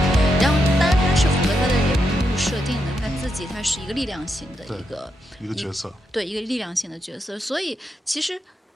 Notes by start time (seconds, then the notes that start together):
Already playing: F#2 C#3 F#3 A#3 C#4 F#4 A#4 C#5 F#5 C#6
0.02 snare
0.14 F#1 C#3 F#3 C#4 D#5, kick, ride
0.40 C#2 F#2 C#3 F#3 A#3 C#4 F#4 E5, snare, ride, tambourine
0.65 F#3 C#4 E5, ride
0.70 C#3
0.91 F#1 F#2 C#3 F#3 A#3 C#4 F#5 D#6, kick, ride
0.95 F#3 F#4
1.17 C#3 F#3 C#4, kick, ride
1.43 F#1 F#2 C#3 F#3 A#3 C#4 F#4, snare, ride, tambourine
1.68 F#1 C#3 F#3 A#3 C#4 F#4, ride
1.73 F#3
1.94 F#1 F#2 C#3 F#3 A#3 C#4 F#4, kick, ride
2.09 snare
2.20 F#1 C#3 F#3 C#4, kick, ride
2.46 C#2 F#2 C#3 F#3 A#3 C#4 F#4, snare, ride, tambourine
2.71 C#3 F#3 C#4, ride
2.98 E1 E2 B2 E3 G#3 B3 E4 G#4 B4 E5 G#5 E6, kick, crash
3.23 B2 E3 B3 A#5, kick, ride
3.49 E1 E2 B2 E3 G#3 B3 E4 G#4, snare, ride, tambourine
3.75 E1 B2 E3 B3 E4 G#4 G#5, ride
3.90 E5
4.01 E1 E2 B2 E3 G#3 B3 E4 G#4, kick, ride
4.16 snare
4.28 E1 B2 E3 E4, kick, ride
4.42 C#5
4.53 B1 E2 B2 E3 G#3 B3 E4 G#4 D#5, snare, ride, tambourine
4.79 B2 E3 E4 E5, ride
5.05 E1 E2 B2 E3 G#3 B3 E4 G#4, kick, ride
5.31 B2 E3 B3, kick, ride
5.56 E1 E2 B2 E3 G#3 B3 E4 G#4, snare, ride, tambourine
5.82 E1 B2 E3 B3 E4 G#4, ride
6.08 E1 E2 B2 E3 G#3 B3 E4 G#4, kick, ride
6.12 E3
6.34 E1 B2 E3 E4, kick, ride
6.60 B1 E2 B2 E3 G#3 B3 E4 G#4, snare, ride, tambourine
6.86 B2 E3 E4, ride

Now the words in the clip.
是。然后，当然他是符合他的人物设定的，他自己他是一个力量型的一个。一个角色，对一个力量型的角色，所以其实